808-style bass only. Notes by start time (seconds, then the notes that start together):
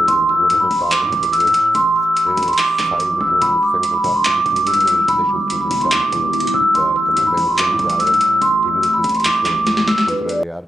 0.08 A1
0.50 A2
0.60 A1
0.71 A1
1.02 A2
1.12 A1
1.44 A2
1.75 A1
2.37 A1
2.79 A1
3.10 C2
3.21 A1
3.42 E1
4.04 E1
4.35 D1
4.46 E1
5.08 E1
5.71 E1
5.92 E2
6.02 E1
6.12 E1
6.44 D1
6.54 E1
6.75 A1
7.17 A2
7.27 A1
7.37 A1
7.69 A2
7.79 A1
8.10 A2
8.42 A1
9.04 A1
9.46 A1
9.88 C2